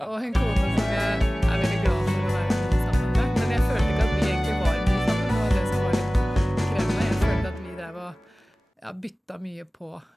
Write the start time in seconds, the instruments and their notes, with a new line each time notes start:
0.34 picked electric bass A1, steel-string acoustic guitar A2 E3 G3 C#4 G4, violin C#5, kick, closed hi-hat
0.55 steel-string acoustic guitar E3 G3 C#4 G4, kick, closed hi-hat
0.67 picked electric bass A1
0.77 clean electric guitar A3, violin E5, snare, closed hi-hat
0.99 steel-string acoustic guitar E3 G3 C#4 G4, closed hi-hat
1.20 clean electric guitar A3, violin C#5, kick, closed hi-hat
1.42 picked electric bass A1, steel-string acoustic guitar E3 G3 C#4 G4, violin C#5, kick, closed hi-hat
1.63 picked electric bass A1, steel-string acoustic guitar E3 G3 C#4 G4, snare, closed hi-hat
1.84 picked electric bass G1, clean electric guitar F#3, steel-string acoustic guitar B3 D4 F#4 B4, violin B4, kick, open hi-hat
2.06 picked electric bass G1, clean electric guitar F#3, steel-string acoustic guitar G3 B3 D4 F#4 B4, closed hi-hat
2.28 picked electric bass G1, steel-string acoustic guitar B3 D4 F#4 B4, closed hi-hat
2.50 clean electric guitar B3, snare, closed hi-hat
2.71 picked electric bass A1, steel-string acoustic guitar B3 D4 F#4 B4, kick, closed hi-hat
2.93 picked electric bass B1, clean electric guitar B3, kick, closed hi-hat
3.14 picked electric bass A1, steel-string acoustic guitar B3 D4 F#4 B4, kick, closed hi-hat
3.36 picked electric bass F#1, steel-string acoustic guitar B3 D4 F#4 B4, snare, closed hi-hat
3.57 picked electric bass A1, steel-string acoustic guitar B3 D4 F#4 B4, kick, open hi-hat
3.79 picked electric bass D2, steel-string acoustic guitar D3 F#3 A3 D4 F#4 B4, clean electric guitar A4, violin D5, kick, closed hi-hat
4.01 steel-string acoustic guitar A3 D4 F#4 B4, kick, closed hi-hat
4.12 picked electric bass D2
4.22 clean electric guitar B3, violin F#5, snare, closed hi-hat
4.43 steel-string acoustic guitar A3 D4 F#4 B4, closed hi-hat
4.65 picked electric bass A1, clean electric guitar B3, violin D5, kick, closed hi-hat
4.86 picked electric bass B1, steel-string acoustic guitar A3 D4 F#4 B4, clean electric guitar G4, violin D5, kick, closed hi-hat
4.97 clean electric guitar A4
5.07 picked electric bass A1, steel-string acoustic guitar A3 D4 F#4 B4, snare, closed hi-hat
5.29 picked electric bass A1, steel-string acoustic guitar A3 D4 F#4 B4, clean electric guitar B3, violin B4, open hi-hat
5.50 picked electric bass G1, clean electric guitar F#3, steel-string acoustic guitar G3 B3 D4 F#4 B4, kick, closed hi-hat
5.72 picked electric bass G1, steel-string acoustic guitar B3 D4 F#4 B4, closed hi-hat
5.93 clean electric guitar F#3, snare, closed hi-hat
6.15 picked electric bass A1, steel-string acoustic guitar B3 D4 F#4 B4, kick, closed hi-hat
6.36 picked electric bass G1, clean electric guitar F#3, kick, snare
6.57 picked electric bass F#1, steel-string acoustic guitar B3 D4 F#4 B4, snare
6.78 picked electric bass A1, clean electric guitar A3, steel-string acoustic guitar B3 D4 F#4 B4, snare
6.89 clean electric guitar B3, snare
7.00 picked electric bass G1, clean electric guitar F#3, steel-string acoustic guitar B3 D4 F#4 B4, snare
7.11 snare
7.20 picked electric bass A1, steel-string acoustic guitar A2 E3 G3 C#4 E4 A4, violin A4, kick, floor tom, crash